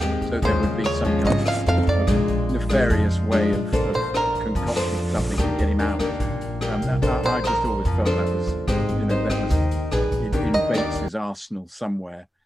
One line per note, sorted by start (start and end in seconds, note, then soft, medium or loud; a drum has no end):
0.00 0.17 D#2 medium
0.00 0.41 D#3 medium
0.00 0.39 G#3 medium
0.00 0.40 C4 medium
0.00 0.40 G4 medium
0.00 0.45 G5 medium
0.00 cross-stick medium
0.00 closed hi-hat soft
0.21 0.41 D#2 medium
0.21 kick soft
0.21 closed hi-hat soft
0.42 0.62 D#2 loud
0.42 1.23 C#3 medium
0.42 1.01 F3 soft
0.42 1.01 G#3 medium
0.42 1.01 C#4 medium
0.42 1.02 F4 medium
0.42 0.82 C5 medium
0.42 kick medium
0.42 closed hi-hat medium
0.63 1.21 D#2 medium
0.63 closed hi-hat soft
0.84 1.27 C#5 medium
0.84 cross-stick medium
0.84 closed hi-hat soft
1.04 1.63 F3 medium
1.04 1.63 G#3 medium
1.04 1.64 C#4 medium
1.04 1.64 F4 medium
1.04 kick soft
1.04 closed hi-hat soft
1.25 1.63 G#1 medium
1.25 1.65 C#3 medium
1.25 1.47 D#5 medium
1.25 kick medium
1.25 closed hi-hat medium
1.45 1.67 F5 medium
1.45 cross-stick medium
1.45 closed hi-hat soft
1.66 1.85 F2 medium
1.66 2.04 C4 medium
1.66 2.05 D#4 medium
1.66 2.05 A4 medium
1.66 1.89 F5 loud
1.66 closed hi-hat soft
1.87 2.06 F2 medium
1.87 3.28 D5 medium
1.87 kick soft
1.87 closed hi-hat soft
2.07 2.27 A#1 medium
2.07 2.88 A#2 medium
2.07 2.66 G#3 medium
2.07 2.66 D4 medium
2.07 2.67 F4 medium
2.07 kick medium
2.07 cross-stick medium
2.07 closed hi-hat medium
2.28 2.86 A#1 medium
2.28 closed hi-hat soft
2.49 closed hi-hat soft
2.69 3.28 G#3 medium
2.69 3.28 D4 medium
2.69 3.28 F4 medium
2.69 kick soft
2.69 cross-stick medium
2.69 closed hi-hat soft
2.90 3.48 F2 medium
2.90 3.71 F3 medium
2.90 kick medium
2.90 closed hi-hat medium
3.11 closed hi-hat soft
3.31 3.58 G#3 medium
3.31 3.59 D4 medium
3.31 3.59 F4 medium
3.31 cross-stick medium
3.31 closed hi-hat soft
3.52 3.71 A#1 medium
3.52 kick soft
3.52 closed hi-hat soft
3.73 3.92 A#1 medium
3.73 4.53 A#3 soft
3.73 3.99 D4 soft
3.73 3.99 A4 medium
3.73 4.00 C5 medium
3.73 kick medium
3.73 closed hi-hat medium
3.93 4.51 A#1 medium
3.93 4.14 C5 medium
3.93 closed hi-hat soft
4.14 4.73 D4 soft
4.14 4.73 A#4 medium
4.14 4.73 C5 medium
4.14 cross-stick medium
4.14 closed hi-hat soft
4.35 kick soft
4.35 closed hi-hat soft
4.55 5.13 F2 medium
4.55 5.36 F3 medium
4.55 kick soft
4.55 closed hi-hat medium
4.76 5.34 D4 medium
4.76 5.35 A4 medium
4.76 5.35 C5 medium
4.76 cross-stick medium
4.76 closed hi-hat soft
4.96 closed hi-hat soft
5.17 5.36 A#1 medium
5.17 kick soft
5.17 closed hi-hat soft
5.38 5.57 D#2 medium
5.38 6.19 D#3 medium
5.38 5.65 A#3 soft
5.38 5.65 D4 medium
5.38 5.65 G4 medium
5.38 kick medium
5.38 cross-stick medium
5.38 closed hi-hat medium
5.58 6.17 D#2 medium
5.58 closed hi-hat soft
5.79 5.96 A#3 medium
5.79 5.97 D4 medium
5.79 5.97 G4 medium
5.79 closed hi-hat soft
5.99 6.58 A#3 medium
5.99 6.59 D4 medium
5.99 6.59 G4 medium
5.99 kick soft
5.99 cross-stick medium
5.99 closed hi-hat soft
6.20 6.78 A#1 medium
6.20 7.01 A#2 medium
6.20 kick medium
6.20 closed hi-hat medium
6.41 closed hi-hat soft
6.61 6.89 A#3 medium
6.61 6.89 D4 soft
6.61 6.89 G4 medium
6.61 cross-stick medium
6.61 closed hi-hat soft
6.82 7.01 C2 medium
6.82 kick soft
6.82 closed hi-hat soft
7.02 7.22 A#1 medium
7.02 7.83 A#3 medium
7.02 7.29 D4 medium
7.02 7.29 A4 medium
7.02 7.29 C5 medium
7.02 kick medium
7.02 closed hi-hat medium
7.23 7.81 A#1 medium
7.23 7.45 C5 medium
7.23 closed hi-hat soft
7.44 7.85 D4 medium
7.44 8.03 A#4 medium
7.44 7.86 C5 medium
7.44 cross-stick medium
7.44 closed hi-hat soft
7.64 kick soft
7.64 closed hi-hat soft
7.85 8.43 F2 medium
7.85 8.66 F3 medium
7.85 kick medium
7.85 closed hi-hat soft
8.05 8.65 D4 medium
8.05 8.65 A4 medium
8.05 8.65 C5 medium
8.05 cross-stick medium
8.05 closed hi-hat soft
8.26 closed hi-hat soft
8.47 8.66 D#2 medium
8.47 kick soft
8.47 closed hi-hat soft
8.68 8.87 G#1 medium
8.68 9.49 G#3 medium
8.68 8.95 D#4 medium
8.68 8.95 G4 medium
8.68 8.95 C5 medium
8.68 kick medium
8.68 cross-stick medium
8.68 closed hi-hat medium
8.88 9.47 G#1 medium
8.88 closed hi-hat soft
9.09 9.27 D#4 medium
9.09 9.27 G4 medium
9.09 9.27 C5 medium
9.09 closed hi-hat soft
9.30 9.89 D#4 medium
9.30 9.89 G4 medium
9.30 9.89 C5 medium
9.30 kick soft
9.30 cross-stick medium
9.30 closed hi-hat soft
9.50 9.89 D#2 medium
9.50 9.90 D#3 medium
9.50 kick medium
9.50 closed hi-hat medium
9.71 closed hi-hat soft
9.91 10.11 A#1 medium
9.91 10.31 D4 medium
9.91 10.31 G#4 medium
9.91 10.32 B4 medium
9.91 cross-stick medium
9.91 closed hi-hat soft
10.12 10.31 A#1 medium
10.12 kick soft
10.12 closed hi-hat soft
10.32 10.52 D#2 medium
10.32 11.09 D#3 medium
10.32 10.71 A#3 medium
10.32 10.71 D4 medium
10.32 10.71 G4 medium
10.32 kick medium
10.32 closed hi-hat medium
10.53 11.09 D#2 medium
10.53 10.74 D#5 medium
10.53 closed hi-hat soft
10.74 11.09 A#3 medium
10.74 11.09 D4 medium
10.74 11.09 G4 medium
10.74 11.09 D5 medium
10.74 cross-stick medium
10.74 closed hi-hat soft
10.94 kick soft
10.94 closed hi-hat soft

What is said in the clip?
So there would be some kind of, of nefarious way of of concocting something to get him out. Um, I, I, just always felt that was you know that was in, in Bates's arsenal somewhere.